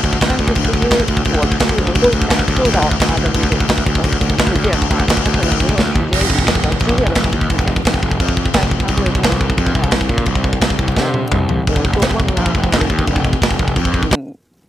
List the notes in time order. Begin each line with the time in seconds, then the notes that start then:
0.03 D2, kick, crash
0.13 kick
0.21 D2, kick, snare, crash
0.30 kick
0.39 D2, kick, crash
0.48 kick
0.55 D2, kick, crash
0.65 kick
0.73 D2, kick, crash
0.82 kick
0.91 D2, kick, snare, crash
1.00 kick
1.08 D2, kick, crash
1.17 kick
1.25 D2, kick, crash
1.34 kick
1.42 D2, kick, crash
1.52 kick
1.60 D2, kick, snare, crash
1.69 kick
1.78 D2, kick, crash
1.87 kick
1.95 D2, kick, crash
2.04 kick
2.12 D2, kick, crash
2.22 kick
2.30 D2, kick, snare, crash
2.39 kick
2.48 D2, kick, crash
2.57 kick
2.65 D2, kick, crash
2.74 kick
2.82 D2, kick, crash
2.91 kick
3.00 D2, kick, snare, crash
3.09 kick
3.17 D2, kick, crash
3.26 kick
3.35 D2, kick, crash
3.43 kick
3.52 D2, kick, crash
3.60 kick
3.69 D2, kick, snare, crash
3.78 kick
3.86 D2, kick, crash
3.95 kick
4.04 D2, kick, crash
4.13 kick
4.21 D2, kick, crash
4.30 kick
4.38 D2, kick, snare, crash
4.47 kick
4.55 D2, kick, crash
4.64 kick
4.73 D2, kick, crash
4.82 kick
4.91 D2, kick, crash
5.00 kick
5.08 D2, kick, snare, crash
5.17 kick
5.26 D2, kick, crash
5.34 kick
5.43 D2, kick, crash
5.52 kick
5.60 D2, kick, crash
5.69 kick
5.78 D2, kick, snare
5.95 D#2, kick
6.12 F1, kick, crash
6.21 kick
6.30 F1, kick
6.39 kick
6.47 F1, kick, snare, crash
6.55 kick
6.64 kick
6.72 kick
6.80 A#1, kick, crash
6.89 kick
6.98 F1, kick
7.07 kick
7.15 F1, kick, snare, crash
7.24 kick
7.33 D#2, kick
7.41 kick
7.50 F1, kick, crash
7.59 kick
7.68 kick
7.76 kick
7.85 F1, kick, snare, crash
7.94 kick
8.03 F1, kick
8.11 kick
8.20 F2, kick, crash
8.29 kick
8.37 kick
8.46 kick
8.53 F1, kick, snare, crash
8.63 kick
8.71 kick
8.80 kick
8.88 C2, kick, crash
8.98 kick
9.06 C2, kick
9.15 kick
9.23 C2, kick, snare, crash
9.32 kick
9.41 kick
9.50 kick
9.57 F2, kick, crash
9.66 kick
9.75 C2, kick
9.84 kick
9.91 C2, kick, snare, crash
10.01 kick
10.09 A#2, kick
10.18 kick
10.26 C2, kick, crash
10.35 kick
10.44 kick
10.53 kick
10.61 C2, kick, snare, crash
10.70 kick
10.79 C2, kick
10.88 kick
10.96 C3, kick, snare
11.14 high tom
11.32 C2, kick, mid tom
11.49 floor tom
11.67 F1, kick, crash
11.76 kick
11.85 F1, kick
11.94 kick
12.02 F1, kick, snare, crash
12.11 kick
12.20 kick
12.28 kick
12.37 A#1, kick, crash
12.46 kick
12.54 F1, kick
12.64 kick
12.72 F1, kick, snare, crash
12.81 kick
12.90 D#2, kick
12.99 kick
13.07 F1, kick, crash
13.16 kick
13.25 kick
13.33 kick
13.42 F1, kick, snare, crash
13.51 kick
13.59 F1, kick
13.68 kick
13.76 F2, kick, crash
13.85 kick
13.94 kick
14.03 kick
14.11 D2, kick, crash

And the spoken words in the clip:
但是其实我是能够感受到她的那种呃情绪变化的，她可能没有直接以比较激烈的方式展现，但是她会跟我讲说，哎呀什么，呃，我又做梦啦，或者是什么，嗯，